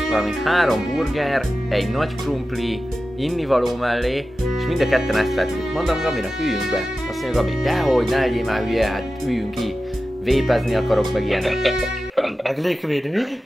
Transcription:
Already playing: B1 B2 B3 D#4 F#4 A#4
0.33 C#4 F#4, closed hi-hat
0.69 F#2 A#4, cross-stick, closed hi-hat
1.06 B3 D#4, kick, closed hi-hat
1.26 A#3
1.43 B1 B2 E4 F#4 A#4, kick, closed hi-hat
1.81 E4, closed hi-hat
2.18 F#4, cross-stick, closed hi-hat
2.54 A#3 E4, closed hi-hat
2.92 A#4, kick, closed hi-hat
3.29 F#4, closed hi-hat
3.65 B2 A#4, cross-stick, closed hi-hat
4.02 E4, kick, closed hi-hat
4.38 B1 B2 B3 D#4 F#4 B4, kick, closed hi-hat
4.76 C#4 D#4, closed hi-hat
5.12 F#4, cross-stick, closed hi-hat
5.49 G#3 D#4, closed hi-hat
5.86 D#4 F#4, kick, closed hi-hat
6.23 D#4 F#4, closed hi-hat
6.60 B2 D#4, cross-stick, closed hi-hat
6.97 E4, kick, closed hi-hat
7.34 B1 B2 C#4 D#4 F#4 C#5, kick, closed hi-hat
7.70 C#4, closed hi-hat
8.07 C#4 F#4, cross-stick, closed hi-hat
8.44 A#3 C#4, closed hi-hat
8.82 C#5, kick, closed hi-hat
9.20 F#4, closed hi-hat
9.55 B2 C#5, cross-stick, closed hi-hat
9.94 C#4, kick, closed hi-hat
10.29 B1 B2 D#4 F#4 A#4 D#5, kick, closed hi-hat
10.67 C#4 F#4, closed hi-hat
11.04 A#4, cross-stick, closed hi-hat
11.41 B3 F#4, closed hi-hat
11.78 B3, kick, closed hi-hat

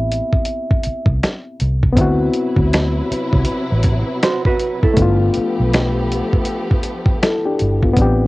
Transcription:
Already playing: A1 B3 C4 E4 G4 E5
0.12 closed hi-hat
0.33 kick
0.45 closed hi-hat
0.71 kick
0.83 muted fingered electric bass stroke, closed hi-hat
1.06 C2, kick
1.23 finger snap, snare, closed hi-hat
1.60 C2, closed hi-hat
1.83 kick
1.93 B3 C4
1.97 D2 C3 F#3 E4 B4, kick, closed hi-hat
2.01 F#4
2.33 closed hi-hat
2.56 D2, kick
2.73 finger snap, snare, closed hi-hat
3.11 muted fingered electric bass stroke, closed hi-hat
3.33 C2, kick
3.45 closed hi-hat
3.72 A1
3.83 kick, closed hi-hat
4.23 F#4 C5, finger snap, snare, closed hi-hat
4.45 F#4 B4, kick
4.59 closed hi-hat
4.83 E4 A4, kick
4.94 F3 A3 B3 G4, kick, closed hi-hat
4.98 G1 D4 F4
5.34 muted fingered electric bass stroke, closed hi-hat
5.60 B1
5.73 finger snap, snare, closed hi-hat
6.12 closed hi-hat
6.33 kick
6.45 closed hi-hat
6.71 kick
6.83 closed hi-hat
7.06 kick
7.22 E4 A4, finger snap, snare, closed hi-hat
7.45 D4 G4
7.59 G1, closed hi-hat
7.83 B3 F4, kick
7.93 B3 C4, kick, closed hi-hat
7.98 A1 D4 G4

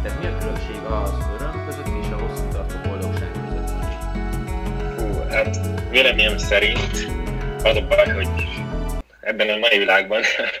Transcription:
Already playing: B1 C#3 E3 G#3 C#4 E4 F#4 E5 F#5 A5 C#6 D6
0.08 C#4, tabla tin, cabasa
0.23 F#1 A3, tabla ge
0.40 E3 A3 C#4 A5, cabasa
0.55 F#4, kick, cross-stick, cabasa
0.74 tabla tin, cabasa
0.88 B1 E3 C#4 D4 A4
1.06 tabla na, cabasa
1.20 E4, kick, cabasa
1.39 F#1, cabasa
1.53 F#4, tabla na, tabla ge
1.72 tabla tin, cabasa
1.85 F#1 F#3 A3 E4 G#4 F#5 G#5 E6, kick, cabasa
2.04 G#3, tabla tin, low conga, cabasa
2.19 C#3
2.37 F#1, tabla na, cabasa
2.52 kick, cabasa
2.70 C#4, tabla tin, cabasa
2.84 F#2 A3, tabla ge
3.02 F#3 A3 E4 G#4, cabasa
3.17 F#4, kick, cross-stick, cabasa
3.35 low conga, cabasa
3.49 F#1 F#3 A3 E4 G#4, tabla na, tabla tin
3.68 tabla tin, cabasa
3.82 E4, kick, cabasa
4.01 F#1, cabasa
4.14 F#3 A3 E4 F#4 G#4, tabla tin
4.33 low conga, cabasa
4.45 F#1 F#3 E4, kick, cabasa
4.49 G#4
4.65 G#3, tabla tin, low conga, cabasa
4.80 C#3, tabla na
4.98 F#1, tabla na, cabasa
5.13 kick, cabasa
5.30 C#4, tabla tin, cabasa
5.45 F#2 A3, tabla ge
5.61 F#3 A3 E4 G#4, cabasa
5.77 F#4, kick, cross-stick, cabasa
5.95 tabla tin, cabasa
6.11 F#1
6.29 tabla na, cabasa
6.43 E4, kick, cabasa
6.62 F#1, cabasa
6.75 F#4, tabla na, low conga, tabla ge
6.92 F#3 A3 E4 G#4, cabasa
7.07 E1 E3 F#3 B3 D4 A4 E5 A5 B5 D6, kick, cabasa
7.26 G#3, tabla tin, low conga, cabasa
7.41 C#3
7.59 E1, tabla na, cabasa
7.73 kick, cabasa
7.92 C#4, tabla tin, cabasa
8.06 E2 A3, tabla ge
8.22 E3 A3 B3 A5, cabasa
8.39 F#4, kick, cross-stick, cabasa
8.57 low conga, cabasa
8.70 E1 E3 B3 D4 A4, tabla na, tabla tin
8.89 tabla tin, cabasa

